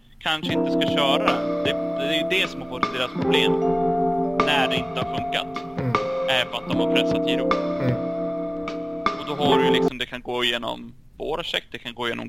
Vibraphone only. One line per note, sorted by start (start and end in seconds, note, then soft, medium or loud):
0.50 1.08 E5 medium
1.12 1.26 C5 medium
1.28 1.66 D5 medium
1.67 2.25 E5 medium
3.62 4.20 F5 medium
4.24 4.38 D5 medium
4.39 4.74 E5 medium
4.79 5.37 F5 medium
5.96 6.31 C5 medium
6.74 7.32 E5 loud
7.36 7.51 C5 medium
7.52 7.87 D5 medium
7.91 8.49 E5 medium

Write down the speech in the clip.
kanske inte ska köra det. Det, det är ju det som har varit deras problem. När det inte har funkat. Mm. Är för att de har pressat Giro. Mm. Och då har du ju liksom, det kan gå igenom Voracek, det kan gå igenom